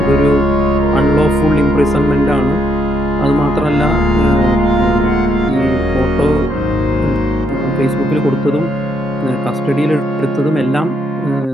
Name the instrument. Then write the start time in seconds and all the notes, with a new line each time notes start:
pipe organ
Already playing: C#1 C#2 G#3 F4 C#5
0.80 A#4
1.74 G#4
3.63 D1 D2 G#3 A#3 F4 F5
4.34 D#5
4.57 F5
5.04 F#5
5.28 F5
5.52 D#1 D#2 F#3 A#3 C#4 D#5
6.48 G#1 G#2 F#3 A#3 D#4 C5
7.46 C#3 F3 G#3 F4 C5
8.47 C#5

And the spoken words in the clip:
ഇതൊരു അൺലോഫുൾ ഇംപ്രിസൺമെന്റ് ആണ്. അത് മാത്രമല്ല ഈ ഫോട്ടോ ഫേസ്ബുക്കിൽ കൊടുത്തതും കസ്റ്റഡിയിൽ എടുത്തതും എല്ലാം